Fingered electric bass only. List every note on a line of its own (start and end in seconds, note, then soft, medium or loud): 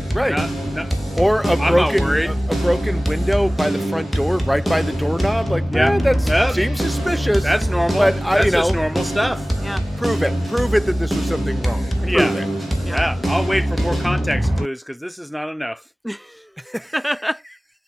0.11 0.30 G1 medium
0.37 0.56 G1 medium
0.65 0.84 G1 medium
0.91 1.10 G1 medium
1.18 1.37 G1 loud
1.46 1.84 D2 medium
1.99 2.18 C2 medium
2.26 2.45 C2 medium
2.53 2.72 C2 medium
2.80 2.99 C2 medium
3.06 3.25 C2 medium
3.33 3.52 C2 medium
3.60 3.98 G2 medium
4.13 4.32 F1 medium
4.40 4.59 F1 medium
4.66 4.85 F1 medium
4.93 5.12 F1 medium
5.20 5.39 F1 medium
5.47 5.66 F1 medium
5.74 6.12 E2 medium
6.27 6.47 D2 medium
6.54 6.73 D2 medium
6.79 6.99 D2 medium
7.08 7.27 D2 medium
7.34 7.54 D2 medium
7.62 7.81 D2 medium
7.89 8.15 F#1 medium
8.15 8.34 G1 medium
8.42 8.61 G1 medium
8.70 8.88 G1 medium
8.96 9.15 G1 loud
9.23 9.42 G1 medium
9.50 9.69 G1 medium
9.77 9.96 G1 medium
10.04 10.42 F1 medium
10.58 10.76 C2 medium
10.85 11.03 C2 medium
11.12 11.30 C2 loud
11.37 11.56 C2 loud
11.64 11.83 C2 loud
11.91 12.10 C2 medium
12.17 12.55 G2 medium
12.71 12.90 F1 medium
12.98 13.17 F1 medium
13.25 13.43 F1 loud
13.52 13.71 C#2 medium
13.78 13.97 D2 medium
14.05 14.24 D2 medium
14.32 14.65 C2 medium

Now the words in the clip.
Right. Not, not, or a I'm broken a, a broken window by the front door, right by the doorknob. Like, Yeah. yeah, that Yep. seems suspicious. that's normal. But I- that's you just know- normal stuff. Yeah. prove it. Prove it that this was something wrong. Prove Yeah. it. Yeah. Yeah. I'll wait for more context clues because this is not enough.